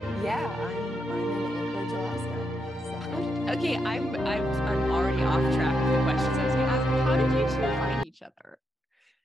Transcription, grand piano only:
<<
  \new Staff \with { instrumentName = "Grand piano" } { \time 4/4 \key c \minor \tempo 4 = 60 r2. d''4 | ees''4. aes''8 g''4. f''8 | }
  \new Staff \with { instrumentName = "Grand piano" } { \time 4/4 \key c \minor bes,4 <bes d' f'>4 f,4 <bes d' f'>4 | c,4 <ees c' c''>4 g,4 <ees c' c''>4 | }
>>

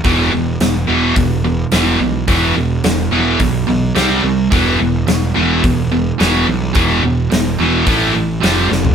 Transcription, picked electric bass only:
\new Staff \with { instrumentName = "Picked electric bass" } { \clef bass \time 4/4 \key e \phrygian \tempo 4 = 107 e,,8 e,,8 e,,8 e,,8 e,,4 e,,8 b,,8 | e,,8 e,,8 e,,8 e,,8 b,,8 b,,8 c,8 c,8 | e,,8 e,,8 e,,8 e,,8 e,,4 e,,8 b,,8 | e,,8 e,,8 e,,8 e,,8 a,,8 a,,8 f,,8 f,,8 | }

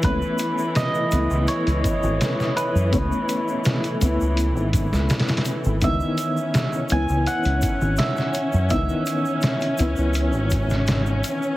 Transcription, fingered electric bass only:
\new Staff \with { instrumentName = "Fingered electric bass" } { \clef bass \time 4/4 \key cis \minor \tempo 4 = 83 cis,16 r4 r16 cis,16 cis,16 r16 cis,16 r16 gis,,16 r8. fis,16 | cis,16 r4 r16 cis,16 cis,8 gis,,8 cis,16 r8. gis,,16 | cis,16 r4 r16 cis,16 cis,16 r16 cis,16 r16 gis,,16 r8. fis,16 | cis,16 r4 r16 cis,16 cis,8 gis,,4~ gis,,16 r8 | }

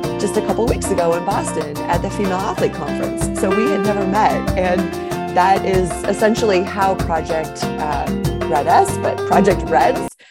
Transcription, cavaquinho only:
\new Staff \with { instrumentName = "Cavaquinho" } { \time 4/4 \key c \mixolydian \tempo 4 = 95 <d' bes' c'' d''>16 <bes' c'' d''>16 <d' bes' c'' d''>16 r8 <bes' c'' d''>16 <d' bes' c'' d''>16 <bes' c'' d''>16 <d' bes' c'' d''>16 <bes' c'' d''>16 r16 <bes' c'' d''>8 <bes' c'' d''>16 <d' bes' c'' d''>16 <bes' c'' d''>16 | <e' g' c'' d''>16 <g' c'' d''>16 <e' g' c'' d''>16 r8 <g' c'' d''>16 <e' g' c'' d''>16 <g' c'' d''>16 <e' g' c'' d''>16 <g' c'' d''>16 r16 <g' c'' d''>8 <g' c'' d''>16 <e' g' c'' d''>16 <g' c'' d''>16 | <f' a' c'' f''>16 <a' c'' f''>16 <f' a' c'' f''>16 r8 <a' c'' f''>16 <f' a' c'' f''>16 <a' c'' f''>16 <f' a' c'' f''>16 <a' c'' f''>16 r16 <a' c'' f''>8 <a' c'' f''>16 <f' a' c'' f''>16 <a' c'' f''>16 | <f' bes' c'' f''>16 <bes' c'' f''>16 <f' bes' c'' f''>16 r8 <bes' c'' f''>16 <f' bes' c'' f''>16 <bes' c'' f''>16 <f' bes' c'' f''>16 <bes' c'' f''>16 r16 <bes' c'' f''>8 <bes' c'' f''>16 <f' bes' c'' f''>16 <bes' c'' f''>16 | }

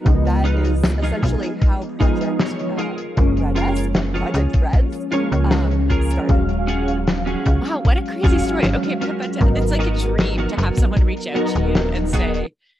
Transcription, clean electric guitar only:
\new Staff \with { instrumentName = "Clean electric guitar" } { \time 4/4 \key gis \dorian \tempo 4 = 77 << { r2. cis''4 | r1 | r1 | r1 | } \\ { r8 <dis' eis' b'>8 r16 <dis' eis' gis'>8. r8 <dis' eis' gis'>8 r8 <eis' gis' ais'>8~ | <eis' gis' ais'>16 r16 <eis' gis' ais'>8 r16 <eis' gis' cis''>8. r8 <eis' gis' cis''>8 r8 <eis' gis' ais'>8 | r8 <cis' eis' fis' gis'>8 r16 <cis' eis' fis' gis'>8. r8 <cis' eis' fis' gis'>8 r8 <cis' eis' fis' ais'>8 | r8 <b fis' ais'>8 r16 <b fis' ais'>8. r8 <b fis' ais'>8 r8 <b fis' gis'>8 | } >> }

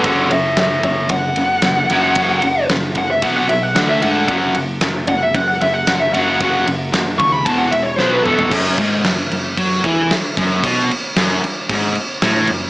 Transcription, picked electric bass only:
\new Staff \with { instrumentName = "Picked electric bass" } { \clef bass \time 4/4 \key fis \minor \tempo 4 = 113 fis,,8 fis,,8 fis,,8 fis,,8 fis,,8 fis,,8 fis,,8 fis,,8 | fis,,8 fis,,8 fis,,8 fis,,8 b,,8 b,,8 d,8 gis,8 | fis,,8 fis,,8 fis,,8 fis,,8 fis,,8 fis,,8 fis,,8 fis,,8 | fis,,8 fis,,8 fis,,8 dis,8 e,,8 e,,8 b,,8 e,,8 |
fis,,8 gis,,8 fis,,8 fis,,8 fis,8 e,8 r8 fis,,8 | b,,8 r8 fis,,8 r8 gis,,8 r8 a,,8 fis,,8 | }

